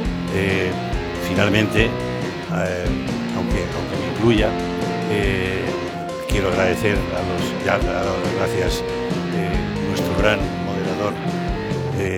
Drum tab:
CC |--------|--------|x-------|--------|
RD |xxxxxxxx|xxxxxxxx|-xxxxxxx|xxxxxxxx|
HH |--------|--------|--------|--------|
SD |--o---o-|--o---o-|--o---o-|--o---o-|
BD |o---o---|o----o--|o---o---|o----o--|

CC |--------|--------|--------|
RD |xxxxxxxx|xxxxxxxx|--------|
HH |--------|--------|o-o-o-o-|
SD |--o---o-|--o---o-|o-o-o-o-|
BD |o---o---|o---o--o|o----o--|